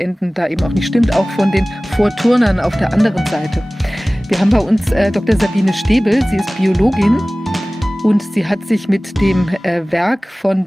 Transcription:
0.58 fingered electric bass B1, tine electric piano D3 F#3 A3 C#4, kick, closed hi-hat
0.77 closed hi-hat
0.86 closed hi-hat
1.03 fingered electric bass A1, kick, closed hi-hat
1.12 grand piano A5, snare, clap, closed hi-hat
1.31 closed hi-hat
1.39 grand piano G#5, closed hi-hat
1.57 kick, closed hi-hat
1.66 closed hi-hat
1.84 muted fingered electric bass stroke, snare, closed hi-hat
1.92 fingered electric bass B1, grand piano F#5, kick, closed hi-hat
2.10 closed hi-hat
2.19 snare, clap, closed hi-hat
2.37 closed hi-hat
2.46 fingered electric bass A1, kick, closed hi-hat
2.64 fingered electric bass C2, closed hi-hat
2.72 fingered electric bass B1, tine electric piano D3 F#3 A3 C#4, grand piano E5, closed hi-hat
2.91 closed hi-hat
3.00 grand piano D5, closed hi-hat
3.17 fingered electric bass D2, grand piano F#5, closed hi-hat
3.27 snare, clap, closed hi-hat
3.44 closed hi-hat
3.53 kick, closed hi-hat
3.71 closed hi-hat
3.80 kick, closed hi-hat
3.97 muted fingered electric bass stroke, snare, closed hi-hat
4.07 fingered electric bass B1, kick, closed hi-hat
4.24 closed hi-hat
4.33 muted fingered electric bass stroke, snare, clap, closed hi-hat
4.51 fingered electric bass A1, kick, closed hi-hat
4.60 closed hi-hat
4.78 fingered electric bass F2, closed hi-hat
4.86 fingered electric bass E2, tine electric piano E3 G#3 B3 E4, kick, closed hi-hat
5.05 closed hi-hat
5.14 closed hi-hat
5.31 fingered electric bass D2, kick, closed hi-hat
5.40 grand piano A5, snare, clap, closed hi-hat
5.58 closed hi-hat
5.68 grand piano G#5, closed hi-hat
5.85 kick, closed hi-hat
5.94 closed hi-hat
6.12 muted fingered electric bass stroke, snare, closed hi-hat
6.21 fingered electric bass E2, grand piano F#5, kick, closed hi-hat
6.39 grand piano G#5, closed hi-hat
6.48 snare, clap, closed hi-hat
6.66 closed hi-hat
6.75 fingered electric bass D2, kick, closed hi-hat
6.92 fingered electric bass F2, grand piano G#5, closed hi-hat
7.01 fingered electric bass E2, tine electric piano E3 G#3 B3 E4, grand piano B5, closed hi-hat
7.19 closed hi-hat
7.28 closed hi-hat
7.46 fingered electric bass F#2, grand piano A5, closed hi-hat
7.55 snare, clap, closed hi-hat
7.73 closed hi-hat
7.82 grand piano B5, kick, closed hi-hat
7.99 closed hi-hat
9.16 fingered electric bass B1, tine electric piano D3 F#3 A3 C#4, grand piano B5, kick, crash

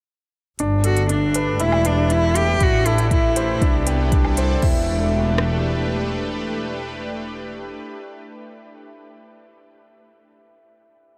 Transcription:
0.59 double bass section G1, analog synth pad A3, grand piano D4, closed hi-hat
0.84 cello F#4, grand piano A4, closed hi-hat
0.97 closed hi-hat
1.03 analog synth pad D4 G4 B4
1.09 grand piano D4, cello D4, closed hi-hat
1.34 grand piano B4, closed hi-hat
1.60 double bass section E1, grand piano E4, cello E4, closed hi-hat
1.72 low woodblock
1.85 cello D4, grand piano B4, closed hi-hat
2.10 grand piano E4, cello E4, closed hi-hat
2.35 cello G4, grand piano E5, closed hi-hat
2.60 double bass section A1, grand piano E4, cello F#4, kick, closed hi-hat
2.86 cello E4, grand piano A4, closed hi-hat
2.98 closed hi-hat
3.11 grand piano E4, cello E4, kick, closed hi-hat
3.36 grand piano C5, closed hi-hat
3.62 double bass section C2, analog synth pad B3, grand piano D4, kick, closed hi-hat
3.87 grand piano G4, closed hi-hat
4.07 analog synth pad E4 A4 D5
4.12 grand piano D4, kick, closed hi-hat
4.25 low woodblock
4.37 grand piano C5, closed hi-hat
4.62 double bass section E1, analog synth pad A3, grand piano E4, kick, crash
4.70 analog synth pad D4
4.78 analog synth pad G4
4.85 analog synth pad B4
5.38 cross-stick

